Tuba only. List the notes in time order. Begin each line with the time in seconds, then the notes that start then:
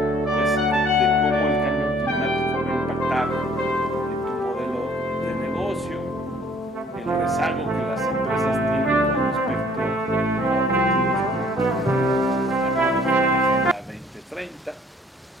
Already playing: D2
2.07 E1
4.54 F1
7.05 F1
7.65 A1
7.96 C2
8.11 C2
8.26 A1
8.86 D2
9.17 C2
9.32 C2
9.47 A1
9.77 A1
10.07 A1
10.39 C2
10.68 C2
11.13 G1
11.27 A1
11.57 B1
11.72 A1
11.87 C2